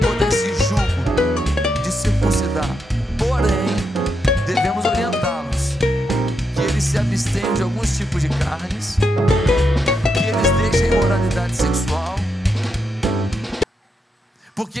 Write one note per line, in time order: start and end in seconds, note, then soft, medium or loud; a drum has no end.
0.02 0.30 A#2 medium
0.02 0.20 A#4 medium
0.02 kick medium
0.02 snare soft
0.02 crash medium
0.20 0.31 G#4 medium
0.20 kick medium
0.30 0.58 F#2 medium
0.30 0.58 A#4 medium
0.30 kick soft
0.30 hi-hat pedal medium
0.30 ride medium
0.48 ride soft
0.59 0.87 G#2 medium
0.59 0.79 C#5 medium
0.59 kick soft
0.59 ride medium
0.77 1.07 A#4 medium
0.77 kick medium
0.77 ride medium
0.87 1.16 F2 medium
0.87 hi-hat pedal medium
1.05 1.43 F#3 medium
1.05 1.44 D4 medium
1.05 1.44 E4 medium
1.05 1.44 G#4 medium
1.05 kick soft
1.05 ride soft
1.17 1.45 E2 medium
1.17 1.36 B4 medium
1.17 kick soft
1.17 ride medium
1.36 1.56 C#5 loud
1.46 1.74 D2 medium
1.46 kick soft
1.46 hi-hat pedal medium
1.46 ride medium
1.57 1.65 C#5 medium
1.64 2.18 D5 medium
1.64 ride soft
1.75 2.03 B1 medium
1.75 kick soft
1.75 ride medium
2.04 2.32 G#1 medium
2.04 kick soft
2.04 hi-hat pedal medium
2.04 ride medium
2.21 2.59 F#3 medium
2.21 2.60 C#4 medium
2.21 2.60 D#4 medium
2.21 2.60 A#4 medium
2.21 ride soft
2.33 2.61 D#2 medium
2.33 kick soft
2.33 ride medium
2.62 2.79 C2 medium
2.62 kick soft
2.62 hi-hat pedal medium
2.62 ride medium
2.80 muted upright bass stroke soft
2.80 ride soft
2.90 3.00 A#1 medium
2.90 kick soft
2.90 ride medium
3.00 3.08 F#1 medium
3.08 3.18 D#1 medium
3.19 3.48 C#2 medium
3.19 kick soft
3.19 hi-hat pedal medium
3.19 ride medium
3.38 3.75 F#3 medium
3.38 3.76 B3 medium
3.38 3.76 D#4 medium
3.38 3.76 G#4 medium
3.48 3.77 G#2 medium
3.48 kick soft
3.48 ride medium
3.66 snare medium
3.77 4.06 F#2 medium
3.77 kick soft
3.77 hi-hat pedal medium
3.77 ride medium
3.95 4.05 F3 medium
3.95 4.05 B3 medium
3.95 4.05 C#4 medium
3.95 4.06 G#4 medium
3.95 ride soft
4.06 4.35 F2 medium
4.06 kick soft
4.06 ride medium
4.24 4.53 C#5 loud
4.24 kick medium
4.24 ride medium
4.35 4.63 G#2 medium
4.35 hi-hat pedal medium
4.54 4.84 F#5 medium
4.54 snare soft
4.65 4.93 F#2 medium
4.65 kick soft
4.65 ride medium
4.83 5.13 F5 loud
4.83 ride soft
4.92 5.22 F2 medium
4.92 5.09 F#3 medium
4.92 5.10 A#3 soft
4.92 5.10 F4 medium
4.92 5.10 G#4 medium
4.92 kick soft
4.92 hi-hat pedal medium
4.92 ride medium
5.12 5.24 D#5 medium
5.12 ride medium
5.23 5.50 D#2 medium
5.23 5.83 C#5 medium
5.23 kick soft
5.51 5.79 C#2 medium
5.51 kick soft
5.51 hi-hat pedal medium
5.51 ride medium
5.70 ride soft
5.80 6.08 C2 medium
5.80 6.25 A#4 medium
5.80 kick soft
5.80 ride medium
6.09 6.37 A#1 medium
6.09 6.25 G3 medium
6.09 6.25 C4 medium
6.09 6.26 D#4 medium
6.09 6.26 A#4 medium
6.09 kick soft
6.09 hi-hat pedal medium
6.09 ride medium
6.28 ride soft
6.38 6.66 B1 medium
6.38 kick soft
6.38 ride medium
6.56 6.66 A3 medium
6.56 6.66 C#4 medium
6.56 6.67 D#4 medium
6.56 6.67 B4 medium
6.67 6.95 C#2 medium
6.67 kick soft
6.67 hi-hat pedal medium
6.67 ride medium
6.86 ride soft
6.96 7.24 A#1 medium
6.96 kick soft
6.96 ride medium
7.25 7.42 G#1 medium
7.25 kick soft
7.25 hi-hat pedal medium
7.25 ride medium
7.42 7.52 G#3 medium
7.42 7.53 C#4 medium
7.42 7.53 F4 medium
7.42 7.53 A#4 medium
7.42 ride soft
7.55 7.82 A#1 medium
7.55 kick soft
7.55 ride medium
7.83 8.11 C2 medium
7.83 kick soft
7.83 hi-hat pedal medium
7.83 ride medium
8.01 ride soft
8.12 8.40 C#2 medium
8.12 kick soft
8.12 ride medium
8.30 snare soft
8.41 8.69 F2 medium
8.41 kick soft
8.41 hi-hat pedal soft
8.41 ride medium
8.59 ride soft
8.70 8.78 A2 medium
8.70 kick soft
8.70 ride medium
8.78 8.87 G#2 medium
8.88 8.97 F2 medium
8.97 9.26 G#2 medium
8.97 hi-hat pedal medium
9.02 9.30 G#4 medium
9.16 9.54 F#3 medium
9.16 9.54 A3 medium
9.16 9.54 E4 medium
9.16 9.55 G#4 medium
9.16 mid tom medium
9.28 9.45 F#2 medium
9.28 9.46 A4 medium
9.28 kick medium
9.28 crash medium
9.46 9.74 B4 loud
9.46 muted upright bass stroke soft
9.46 kick medium
9.46 crash medium
9.57 9.85 C#2 medium
9.57 hi-hat pedal medium
9.76 snare medium
9.86 10.14 A1 medium
9.86 9.93 C#5 loud
9.86 kick soft
9.86 snare soft
9.86 ride medium
10.04 10.16 E5 loud
10.04 kick medium
10.14 10.42 G#1 medium
10.14 10.42 E5 loud
10.14 kick soft
10.14 hi-hat pedal medium
10.14 ride medium
10.32 10.70 F#3 medium
10.32 10.70 A#3 medium
10.32 10.70 C#4 medium
10.32 10.70 E4 medium
10.32 10.70 A#4 medium
10.32 ride soft
10.43 10.71 F#1 medium
10.43 10.71 C#5 loud
10.43 kick soft
10.43 ride medium
10.72 11.00 E1 medium
10.72 10.90 A#4 medium
10.72 kick soft
10.72 hi-hat pedal medium
10.72 ride medium
10.91 11.28 F#3 medium
10.91 11.28 A#3 medium
10.91 11.28 C#4 medium
10.91 11.28 E4 medium
10.91 11.28 A#4 medium
10.91 11.45 A#4 medium
10.91 ride soft
11.02 11.29 G#1 medium
11.02 kick soft
11.02 ride medium
11.30 11.58 A#1 medium
11.30 kick soft
11.30 hi-hat pedal medium
11.30 ride medium
11.49 ride soft
11.59 11.87 B1 medium
11.59 11.75 F#3 medium
11.59 11.75 B3 medium
11.59 11.75 C#4 medium
11.59 11.75 D4 medium
11.59 11.76 A4 medium
11.59 kick soft
11.59 ride medium
11.88 12.16 E2 medium
11.88 kick soft
11.88 hi-hat pedal medium
11.88 ride medium
12.06 ride soft
12.17 12.44 F#2 medium
12.17 kick soft
12.17 ride medium
12.45 12.73 G#2 medium
12.45 kick soft
12.45 hi-hat pedal medium
12.45 ride medium
12.55 snare soft
12.63 snare soft
12.63 ride soft
12.74 13.02 A2 medium
12.74 kick soft
12.74 ride medium
13.03 13.31 G2 loud
13.03 13.19 G3 medium
13.03 13.20 B3 medium
13.03 13.20 C#4 medium
13.03 13.20 E4 medium
13.03 13.20 A4 medium
13.03 kick soft
13.03 hi-hat pedal medium
13.03 ride medium
13.32 13.48 A2 medium
13.32 kick soft
13.32 ride medium
13.43 snare soft
13.49 muted upright bass stroke soft
13.49 snare soft